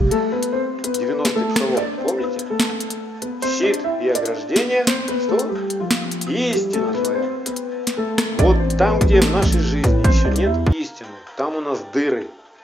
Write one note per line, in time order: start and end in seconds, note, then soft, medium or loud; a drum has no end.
0.00 0.10 F1 loud
0.11 0.28 A3 medium
0.11 0.28 A4 medium
0.11 closed hi-hat medium
0.32 0.49 B3 medium
0.32 0.49 B4 medium
0.43 closed hi-hat medium
0.53 0.82 C4 medium
0.53 0.82 C5 medium
0.84 1.33 B3 medium
0.84 1.32 B4 medium
0.84 closed hi-hat medium
0.94 closed hi-hat medium
1.25 snare medium
1.25 closed hi-hat loud
1.35 1.75 A3 medium
1.35 1.74 A4 medium
1.56 cross-stick loud
1.56 snare loud
1.56 closed hi-hat medium
1.77 1.94 D4 medium
1.77 1.94 D5 loud
1.77 closed hi-hat medium
1.98 2.15 C4 medium
1.98 2.14 C5 medium
2.08 closed hi-hat medium
2.18 2.48 B3 medium
2.18 2.47 B4 medium
2.39 closed hi-hat medium
2.50 3.18 A3 medium
2.50 3.18 A4 medium
2.60 snare loud
2.80 closed hi-hat medium
2.90 closed hi-hat medium
3.22 3.39 B3 medium
3.22 3.39 B4 medium
3.22 closed hi-hat medium
3.42 3.60 C4 medium
3.42 3.59 C5 loud
3.42 closed hi-hat medium
3.63 3.80 D4 medium
3.63 3.80 D5 medium
3.74 closed hi-hat medium
3.84 4.14 E4 medium
3.84 4.13 E5 medium
4.15 4.84 D4 medium
4.15 4.83 D5 medium
4.15 closed hi-hat medium
4.25 closed hi-hat medium
4.56 snare medium
4.56 closed hi-hat loud
4.87 5.04 C4 medium
4.87 5.04 C5 medium
4.87 snare loud
4.87 closed hi-hat medium
5.08 5.25 B3 medium
5.08 5.25 B4 loud
5.08 closed hi-hat medium
5.28 5.46 A3 medium
5.28 5.45 A4 medium
5.39 closed hi-hat medium
5.49 5.79 G3 medium
5.49 5.78 G4 medium
5.70 closed hi-hat medium
5.80 6.49 F3 medium
5.80 6.49 F4 medium
5.91 snare loud
6.11 closed hi-hat medium
6.21 closed hi-hat medium
6.53 6.70 G3 medium
6.53 6.70 G4 medium
6.53 closed hi-hat medium
6.73 6.90 A3 medium
6.73 6.90 A4 medium
6.73 closed hi-hat medium
6.94 7.11 B3 medium
6.94 7.11 B4 medium
7.05 closed hi-hat medium
7.15 7.44 C4 medium
7.15 7.44 C5 medium
7.46 7.95 B3 medium
7.46 7.95 B4 medium
7.46 closed hi-hat medium
7.56 closed hi-hat medium
7.87 snare medium
7.87 closed hi-hat medium
7.97 8.37 A3 medium
7.97 8.36 A4 medium
8.18 cross-stick loud
8.18 snare loud
8.18 closed hi-hat medium
8.39 8.98 A1 loud
8.39 8.56 D4 medium
8.39 8.56 D5 loud
8.39 kick loud
8.39 closed hi-hat medium
8.60 8.77 C4 medium
8.60 8.76 C5 medium
8.70 closed hi-hat medium
8.80 9.10 B3 medium
8.80 9.09 B4 medium
9.01 9.41 A1 loud
9.01 kick loud
9.01 closed hi-hat medium
9.12 9.81 A3 medium
9.12 9.80 A4 medium
9.22 snare loud
9.42 9.82 A1 loud
9.42 kick medium
9.42 closed hi-hat medium
9.52 closed hi-hat medium
9.84 10.04 A2 loud
9.84 10.01 B3 medium
9.84 10.01 B4 medium
9.84 kick medium
9.84 closed hi-hat medium
10.04 10.24 A1 loud
10.04 10.22 C4 medium
10.04 10.21 C5 loud
10.04 kick loud
10.04 closed hi-hat medium
10.25 10.47 C2 loud
10.25 10.42 D4 medium
10.25 10.42 D5 medium
10.36 closed hi-hat medium
10.46 10.65 E2 loud
10.46 10.72 E4 medium
10.46 10.72 E5 medium
10.67 10.72 A1 loud
10.67 kick loud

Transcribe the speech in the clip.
90-й псалом, помните? Щит и ограждение, что? Истина твоя. Вот там, где в нашей жизни еще нет истины, там у нас дыры,